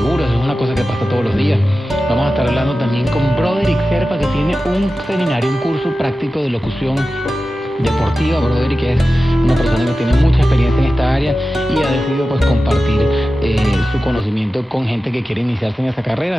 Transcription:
0.00 0.35 C2 medium
0.00 1.05 C3 medium
0.00 0.18 G3 soft
0.00 0.72 G4 medium
0.19 0.46 C4 soft
0.49 0.76 G3 soft
0.75 1.13 G2 medium
0.75 1.04 C4 soft
0.75 1.59 G4 medium
1.06 1.33 C3 soft
1.32 1.70 G2 medium
1.32 1.62 G3 soft
1.62 1.90 C3 soft
1.90 2.65 D2 medium
1.90 4.17 F#3 medium
1.90 2.44 D4 medium
2.20 2.47 A3 soft
2.47 2.75 D3 soft
2.47 3.01 D#4 medium
2.76 3.04 A3 soft
3.04 3.42 A1 medium
3.04 3.32 D3 medium
3.04 3.60 D4 medium
3.34 3.62 A3 medium
3.62 4.00 A1 medium
3.62 3.91 D3 soft
3.62 4.23 D4 medium
3.92 4.20 A3 soft
4.20 4.97 G1 medium
4.20 4.49 G3 medium
4.20 4.52 C4 medium
4.50 4.77 G3 soft
4.50 4.58 D4 medium
4.59 4.64 D4 medium
4.65 4.72 D4 medium
4.75 5.07 G3 soft
4.75 4.80 D4 soft
4.82 4.88 D4 medium
4.89 4.95 D4 soft
4.97 5.02 D4 soft
5.04 5.10 D4 soft
5.09 5.38 G3 soft
5.09 5.18 D4 medium
5.19 5.25 D4 soft
5.26 5.33 D4 medium
5.42 6.30 G4 medium
6.63 7.41 G1 medium
6.63 7.22 G3 medium
6.97 7.27 F#4 medium
7.25 7.72 D4 soft
7.25 7.72 G4 soft
7.25 7.81 G4 medium
7.25 7.72 B4 soft
7.82 8.98 D2 medium
7.82 8.38 D3 medium
7.87 8.11 A4 medium
8.16 8.95 G4 medium
8.41 8.86 D4 soft
8.41 8.86 G4 soft
8.41 8.86 B4 soft
8.96 9.71 E1 medium
8.96 9.53 E3 medium
8.96 9.48 E4 medium
9.48 9.56 F#4 medium
9.54 10.00 D4 soft
9.54 10.00 E4 soft
9.54 9.65 E4 medium
9.54 10.00 G4 medium
9.66 9.74 D4 medium
9.76 9.84 E4 medium
9.87 10.12 D4 medium
10.10 11.25 B1 loud
10.10 10.66 B2 medium
10.10 10.20 E4 medium
10.43 10.95 G4 medium
10.67 11.14 D4 soft
10.67 11.14 E4 soft
10.67 11.14 G4 medium
11.26 12.00 F#1 medium
11.26 11.81 F#3 medium
11.55 11.76 F#4 medium
11.76 11.83 A#4 medium
11.83 12.29 C#4 soft
11.83 12.29 F#4 soft
11.83 12.36 G#4 medium
11.83 12.29 A#4 medium
12.39 13.55 C#2 medium
12.39 12.96 C#3 medium
12.39 12.49 A#4 medium
12.71 13.57 G#4 medium
12.97 13.44 C#4 soft
12.97 13.44 F#4 soft
12.97 13.44 A#4 medium
13.55 14.20 B1 medium
13.55 14.13 B3 medium
13.55 13.63 F#4 medium
13.65 13.70 G4 medium
13.73 14.20 F#4 medium
14.16 14.20 F#4 soft
14.16 14.20 B4 soft
14.16 14.20 D5 soft

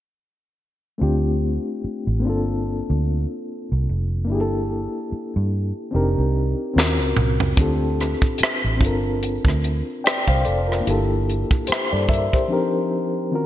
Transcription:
0.98 1.57 D2 medium
0.98 2.22 A3 medium
0.98 2.21 C4 medium
0.98 2.24 D4 medium
0.98 2.24 F4 medium
1.03 2.25 G4 medium
1.84 muted fingered electric bass stroke soft
2.07 2.25 A1 medium
2.20 4.23 A#3 medium
2.20 4.24 C4 medium
2.25 2.80 G1 medium
2.25 4.26 D4 medium
2.25 4.27 F4 medium
2.29 4.28 A4 medium
2.90 3.25 D2 medium
3.72 3.86 C2 medium
3.89 4.30 F1 medium
4.24 5.88 A#3 medium
4.24 5.89 D4 medium
4.30 4.86 G1 medium
4.30 5.90 E4 medium
4.30 5.91 G4 medium
4.35 4.39 G#4 medium
4.41 5.96 A4 medium
5.12 muted fingered electric bass stroke soft
5.36 5.71 G2 medium
5.91 6.14 F1 medium
5.91 6.72 C4 medium
5.91 6.75 D4 medium
5.91 6.76 D#4 medium
5.91 6.76 G4 medium
5.96 6.77 A#4 medium
6.18 6.53 C2 medium
6.74 7.00 D#2 medium
6.74 7.55 C4 medium
6.74 7.57 C#4 medium
6.74 7.58 F4 medium
6.78 7.59 F#4 medium
6.78 7.59 A#4 medium
6.78 snare soft
7.00 7.15 C#2 medium
7.16 7.53 C2 medium
7.16 mid tom medium
7.40 floor tom medium
7.56 8.14 D2 medium
7.56 8.76 C4 medium
7.56 8.78 D4 medium
7.56 8.80 F4 medium
7.56 8.82 G4 medium
7.56 kick loud
7.56 closed hi-hat medium
7.61 8.83 A4 medium
8.00 cross-stick soft
8.00 closed hi-hat soft
8.22 kick medium
8.38 muted fingered electric bass stroke soft
8.38 closed hi-hat medium
8.43 cross-stick medium
8.64 8.81 A1 medium
8.77 10.80 C4 medium
8.77 10.82 D4 medium
8.77 kick medium
8.81 9.37 G1 medium
8.81 9.62 F4 medium
8.81 9.63 A4 medium
8.81 closed hi-hat medium
8.86 9.64 A#4 medium
9.23 closed hi-hat medium
9.45 9.81 D2 medium
9.45 kick medium
9.45 cross-stick soft
9.64 closed hi-hat medium
10.04 10.27 D5 soft
10.04 10.27 G5 soft
10.04 cross-stick medium
10.04 closed hi-hat medium
10.28 10.43 C2 medium
10.28 10.45 C5 soft
10.28 10.44 F5 medium
10.28 kick medium
10.45 10.82 F1 medium
10.45 10.68 A4 soft
10.45 10.67 D5 medium
10.45 closed hi-hat soft
10.68 11.08 F4 soft
10.68 11.07 A#4 medium
10.72 cross-stick soft
10.80 12.44 A#3 medium
10.80 12.46 D4 medium
10.85 11.43 G1 medium
10.85 12.47 E4 medium
10.85 11.67 G4 medium
10.85 closed hi-hat medium
10.90 11.69 A4 medium
11.30 closed hi-hat medium
11.51 kick medium
11.67 11.91 G4 soft
11.67 11.91 C5 medium
11.67 muted fingered electric bass stroke soft
11.67 closed hi-hat medium
11.72 cross-stick medium
11.92 12.28 G2 medium
11.92 12.09 A4 soft
11.92 12.09 D5 medium
12.09 12.32 A#4 soft
12.09 12.32 E5 medium
12.09 kick medium
12.13 closed hi-hat medium
12.33 12.51 G4 soft
12.33 12.72 C5 soft
12.33 kick medium
12.48 13.32 F3 medium
12.48 13.31 C4 medium
12.48 13.32 D4 medium
12.48 13.33 D#4 medium
12.52 13.34 G4 medium
12.52 13.34 A#4 medium
13.31 13.46 D#3 medium
13.31 13.46 C4 medium
13.31 13.46 C#4 medium
13.31 13.46 F4 soft
13.35 13.46 F#4 medium
13.35 13.46 A#4 medium

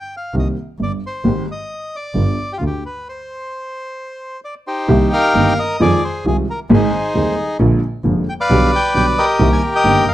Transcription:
0.00 0.16 G5 medium
0.17 0.35 F5 medium
0.34 0.53 C2 medium
0.34 0.53 C3 medium
0.34 0.53 D#3 soft
0.34 0.53 A#3 soft
0.34 0.53 C4 soft
0.34 0.53 G4 medium
0.39 0.48 D#5 medium
0.79 0.98 G1 soft
0.79 0.99 G1 soft
0.79 0.99 G2 soft
0.83 0.92 D5 medium
1.06 1.47 C5 medium
1.24 1.44 G#1 medium
1.24 1.44 G#2 medium
1.24 1.44 D#3 medium
1.24 1.44 G#3 medium
1.24 1.44 C4 medium
1.24 1.44 G4 medium
1.52 1.96 D#5 medium
1.96 2.53 D5 medium
2.14 2.34 G1 medium
2.14 2.34 G2 medium
2.14 2.34 D3 soft
2.14 2.34 G3 medium
2.14 2.34 B3 soft
2.14 2.34 F4 medium
2.53 2.58 G4 medium
2.58 2.79 D2 medium
2.58 2.80 D2 soft
2.58 2.80 D3 soft
2.58 2.64 F4 medium
2.67 2.84 G4 medium
2.86 3.08 B4 medium
3.09 4.40 C5 medium
4.44 4.54 D5 medium
4.67 5.54 D#4 medium
4.67 5.54 G4 medium
4.67 5.09 C5 medium
4.88 5.08 C2 medium
4.88 5.08 C3 medium
4.88 5.08 D#3 medium
4.88 5.08 A#3 medium
4.88 5.08 C4 medium
4.88 5.08 G4 medium
5.13 5.77 A#4 medium
5.13 5.59 F5 loud
5.34 5.53 G1 medium
5.34 5.54 G1 medium
5.34 5.54 G2 medium
5.34 5.54 D#3 medium
5.34 5.54 A#3 soft
5.34 5.54 C4 soft
5.34 5.54 G4 medium
5.59 5.82 D#5 loud
5.80 5.99 F2 medium
5.80 5.99 D#3 medium
5.80 5.99 F3 medium
5.80 5.99 G#3 medium
5.80 5.99 C4 medium
5.80 5.99 F4 medium
5.80 6.26 G#4 medium
5.80 6.04 D5 loud
6.05 6.25 C5 medium
6.25 6.44 C2 medium
6.25 6.44 C3 medium
6.25 6.44 D#3 soft
6.25 6.44 G#3 soft
6.25 6.44 C4 medium
6.25 6.44 F4 medium
6.25 6.37 G#4 medium
6.50 6.60 A#4 medium
6.70 6.89 G#1 loud
6.70 6.89 G#2 loud
6.70 6.89 D#3 medium
6.70 6.89 G#3 medium
6.70 6.89 C4 medium
6.70 7.57 D#4 medium
6.70 6.89 G#4 loud
6.70 7.57 G#4 medium
6.70 7.35 C5 medium
7.14 7.34 D#1 medium
7.14 7.33 D#2 medium
7.14 7.34 D#2 medium
7.14 7.33 D#3 medium
7.14 7.34 G#3 medium
7.14 7.34 C4 medium
7.14 7.34 G#4 medium
7.59 7.78 A#1 loud
7.59 7.79 A#1 medium
7.59 7.78 A#2 medium
7.59 7.78 D3 medium
7.59 7.78 G#3 medium
7.59 7.79 A#3 medium
7.59 7.79 F4 medium
8.04 8.23 F1 medium
8.04 8.23 F2 medium
8.04 8.23 D3 medium
8.04 8.23 G#3 soft
8.04 8.23 A#3 soft
8.04 8.23 F4 medium
8.29 8.34 G5 medium
8.40 9.26 B4 medium
8.40 9.25 D5 medium
8.40 8.71 F5 loud
8.50 8.68 B1 medium
8.50 8.69 B1 loud
8.50 8.69 B2 loud
8.50 8.68 D3 medium
8.50 8.69 G3 medium
8.50 8.69 B3 medium
8.50 8.69 G4 medium
8.76 8.94 G5 loud
8.94 9.14 B1 medium
8.94 9.14 B2 medium
8.94 9.13 D3 medium
8.94 9.13 G3 medium
8.94 9.14 B3 medium
8.94 9.14 G4 medium
8.94 9.06 G5 loud
9.18 10.04 G4 medium
9.18 9.74 A#4 medium
9.18 9.49 D#5 loud
9.39 9.58 C2 loud
9.39 9.58 C2 medium
9.39 9.58 C3 medium
9.39 9.58 D#3 medium
9.39 9.59 A#3 medium
9.39 9.59 C4 medium
9.39 9.59 G4 medium
9.53 9.62 G#5 loud
9.75 10.14 A#4 medium
9.75 10.14 D#5 medium
9.75 10.09 G5 loud
9.84 10.04 G1 medium
9.84 10.04 G2 medium
9.84 10.04 D#3 medium
9.84 10.04 A#3 medium
9.84 10.04 C4 soft
9.84 10.04 G4 medium
10.07 10.14 F1 medium
10.07 10.14 F5 loud

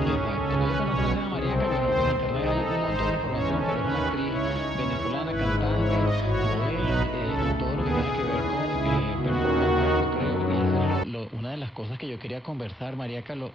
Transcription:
0.00 0.15 D#2 medium
0.00 0.15 D#3 medium
0.00 1.11 C#4 medium
0.00 0.15 G#4 medium
0.34 0.64 C#2 medium
0.34 0.64 C#3 medium
0.34 0.54 A4 medium
0.58 0.79 B4 medium
0.82 1.13 B1 medium
0.82 1.13 B2 medium
0.82 1.12 C#5 medium
1.31 1.62 C2 medium
1.31 1.62 C3 medium
1.31 2.16 C4 medium
1.31 1.52 G#4 medium
1.56 1.77 A4 medium
1.81 2.11 D#2 medium
1.81 2.11 D#3 medium
1.81 2.11 C5 medium
2.30 2.60 C2 medium
2.30 2.60 C3 medium
2.30 3.14 D#4 medium
2.30 2.51 G#4 medium
2.54 2.75 A4 medium
2.79 3.09 G#1 medium
2.79 3.09 G#2 medium
2.79 3.10 C5 medium
3.28 3.59 E2 medium
3.28 3.59 E3 medium
3.28 4.13 C#4 medium
3.28 3.50 C#5 medium
3.53 3.74 A4 medium
3.78 4.08 D#2 medium
3.78 4.08 D#3 medium
3.78 4.08 B4 medium
4.26 4.57 C#2 medium
4.26 4.57 C#3 medium
4.26 4.47 E4 medium
4.26 5.11 C#5 medium
4.51 4.72 D#4 medium
4.75 5.06 E2 medium
4.75 5.06 E3 medium
4.75 4.97 C#4 medium
5.00 5.21 E4 medium
5.25 6.09 G#1 medium
5.25 6.09 G#2 medium
5.25 5.55 E4 medium
5.25 5.56 B4 medium
5.75 6.05 E4 medium
5.75 5.95 C#5 medium
5.99 6.20 D#5 medium
6.23 6.53 A1 medium
6.23 6.53 A2 medium
6.23 6.44 F#4 loud
6.23 6.53 C#5 medium
6.48 6.69 E4 medium
6.72 7.02 B1 medium
6.72 7.02 B2 medium
6.72 7.02 D#4 medium
6.72 7.02 B4 medium
7.21 7.51 C#2 medium
7.21 7.51 C#3 medium
7.21 7.42 C#4 medium
7.21 7.51 A4 medium
7.45 7.66 A3 medium
7.70 8.00 D#2 medium
7.70 8.00 D#3 medium
7.70 8.00 B3 medium
7.70 8.96 G#4 medium
8.19 8.49 E2 medium
8.19 8.49 E3 medium
8.19 8.40 C#4 loud
8.44 8.65 D#4 medium
8.68 8.98 C#2 medium
8.68 8.98 C#3 medium
8.68 8.98 E4 medium
9.16 10.00 D#2 medium
9.16 10.00 D#3 medium
9.16 9.37 B3 medium
9.16 10.00 F#4 medium
9.41 9.62 C#4 medium
9.65 9.95 D#4 medium
10.14 10.96 F#2 medium
10.14 10.96 F#3 medium
10.14 10.34 B3 loud
10.14 10.21 A4 medium
10.22 10.30 B4 medium
10.30 10.37 A4 medium
10.38 10.58 C#4 loud
10.38 10.45 B4 medium
10.46 10.53 A4 medium
10.53 10.61 B4 medium
10.61 10.91 D#4 medium
10.61 10.69 A4 medium
10.69 10.77 B4 medium
10.76 11.04 A4 medium

